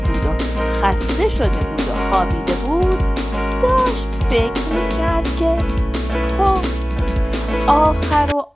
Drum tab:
HH |x-x-x-x-x-x-x-x-|x-x-x-x-x-x-x-x-|x-x-x-x-x-x-x-x-|x-x-x-x-x-x-x-x-|
SH |--x--xx---x---x-|-xx--xx--xx--xx-|--x--xx---x---x-|--x--xx---x---x-|
CP |----------------|----------------|----------------|----------------|
SD |-o--o------oo--o|-o--o---o---o---|-o--o------oo--o|-o--o---o---o---|
BD |o-o-------o-----|o-o-------o-----|o-o-------o-----|o-o-------o-----|

HH |x-x-x-x-x-x-x-x-|x-x-x-x-x-x-x-x-|
SH |--x--xx---x---x-|-xx--xx---x--xx-|
CP |----------------|-------------x-x|
SD |-o--o------oo--o|-o--o--oo---o---|
BD |o-o-------o-----|o-o-------o--o--|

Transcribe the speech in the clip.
بود و خسته شده بود و خوابیده بود داشت فکر می کرد که خب آخر و